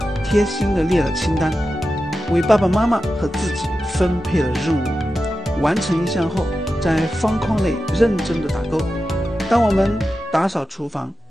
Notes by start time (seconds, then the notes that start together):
Already playing: B3 D4 A4
0.01 G1 B3 D4 G4 C#5 G5 D6, closed hi-hat
0.16 G5, mid tom
0.31 D3 B3 D4 G4 B4, kick, closed hi-hat
0.46 B3
0.61 G1 B3 D4 G4 A4 D5, kick, closed hi-hat
0.91 G1 B3 D4 G4 B4 G5 A5, closed hi-hat, high tom
1.07 D6
1.22 C#2 B3 D4 G4 B4 B5, closed hi-hat, mid tom
1.37 G5, floor tom
1.52 D2 D3 F#3 A3 D4 F#4 A4 F#5, kick, closed hi-hat
1.67 A3
1.82 D2 A3 D4 F#4 A4 D5 A5, closed hi-hat, mid tom
1.98 A5
2.13 A3 D4 F#4 B4 F#5, snare, closed hi-hat
2.28 mid tom
2.43 D2 A3 D4 F#4 A4 D6, closed hi-hat
2.58 F#5, mid tom
2.73 D3 A3 D4 F#4 A4 E5, kick, closed hi-hat
2.88 A3
3.03 D2 A3 D4 F#4 A4 D5, kick, closed hi-hat
3.34 D2 A3 D4 F#4 A4 F#5 A5, snare, closed hi-hat
3.49 D6
3.64 C#2 A3 D4 F#4 A4 A5, kick, closed hi-hat
3.79 F#5 G5
3.94 D2 D3 A3 D4 F#4 A4 F#5, kick, closed hi-hat
4.10 A3
4.25 D2 A3 D4 F#4 A4 D5 A5, closed hi-hat, mid tom
4.40 A5
4.55 A3 D4 F#4 A4 F#5, snare, closed hi-hat
4.70 mid tom
4.85 D2 A3 D4 F#4 A4 D6, closed hi-hat
5.01 F#5, mid tom
5.16 D3 A3 D4 F#4 A4 E5, kick, closed hi-hat
5.31 A3
5.46 D2 A3 D4 F#4 A4 D5, kick, closed hi-hat
5.76 D2 A3 D4 F#4 A4 D5 F#5, snare, closed hi-hat
5.92 D6
6.07 F#1 A3 D4 F#4 A4 A5, closed hi-hat
6.22 F#5
6.37 G1 D3 B3 D4 G4 B4 D5, kick, closed hi-hat
6.52 B3
6.67 G1 B3 D4 G4 A4 D5, closed hi-hat, mid tom
6.83 B5
6.98 B3 D4 G4 B4 F#5 G5, snare, closed hi-hat
7.13 mid tom
7.28 G1 B3 D4 G4 B4 D5 D6, closed hi-hat
7.43 G5, mid tom
7.58 D3 B3 D4 G4 C#5 D5, kick, closed hi-hat
7.73 B3
7.88 G1 B3 D4 G4 B4 D5, kick, closed hi-hat
8.19 G1 B3 D4 G4 B4 G5, snare, closed hi-hat
8.34 D6
8.49 G1 B3 D4 G4 B4 B5, kick, closed hi-hat
8.64 G5
8.79 A1 E3 A3 C#4 E4 A4 C#5, kick, closed hi-hat
8.95 C#4
9.10 A1 C#4 E4 A4 B4 E5, closed hi-hat, mid tom, cowbell
9.25 C#6
9.40 C#4 E4 A4 C#5 E5 A5, snare, closed hi-hat
9.55 mid tom
9.70 A1 C#4 E4 A4 C#5 E6, closed hi-hat, cowbell
9.85 A5, mid tom
10.01 C#5, kick, snare